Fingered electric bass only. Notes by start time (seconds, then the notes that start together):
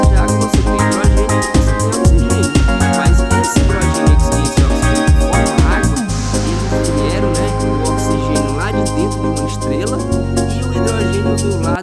0.03 G#1
0.29 G#2
0.42 muted fingered electric bass stroke
0.54 G#1
0.79 G#2
1.04 G#1
1.29 G#2
1.42 muted fingered electric bass stroke
1.54 G#1
1.80 G#2
2.05 F#1
2.30 F#2
2.43 muted fingered electric bass stroke
2.55 F#1
2.80 F#2
3.06 F#1
3.31 F#2
3.44 muted fingered electric bass stroke
3.56 F#1
3.82 D#2
4.07 D#2
4.32 A#1
4.45 muted fingered electric bass stroke
4.57 D#2
4.83 A#1
5.08 D#2
5.33 A#1
5.46 muted fingered electric bass stroke
5.58 D#2
5.83 A#1
6.08 G#1
10.12 F#1